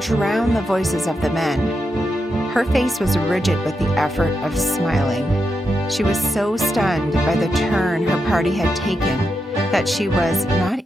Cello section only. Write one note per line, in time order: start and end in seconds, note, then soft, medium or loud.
0.09 0.17 D2 soft
0.46 0.54 D2 soft
0.83 0.91 D2 soft
1.20 1.28 D2 soft
1.57 1.66 D2 soft
1.95 2.03 D2 soft
2.32 2.40 D2 medium
2.69 2.77 D2 soft
3.06 3.14 G2 soft
3.43 3.51 G2 soft
3.80 3.88 G2 medium
4.17 4.25 G2 soft
4.55 4.63 G2 soft
4.92 5.00 G2 soft
5.29 5.37 G2 medium
5.66 5.74 G2 medium
6.04 6.11 D2 medium
6.22 6.30 D2 soft
6.59 6.66 D2 medium
6.78 6.85 D2 soft
6.96 7.03 D2 soft
7.15 7.22 D2 medium
7.33 7.41 D2 soft
7.51 7.59 D2 medium
7.71 7.78 D2 soft
8.07 8.15 D2 medium
8.26 8.34 D2 soft
8.45 8.52 D2 soft
8.63 8.71 D2 medium
8.82 8.89 D2 soft
9.00 9.08 G2 medium
9.19 9.27 G2 soft
9.57 9.64 G2 medium
9.75 9.82 G2 soft
9.93 10.01 G2 soft
10.12 10.20 G2 medium
10.31 10.38 G2 soft
10.49 10.57 G2 medium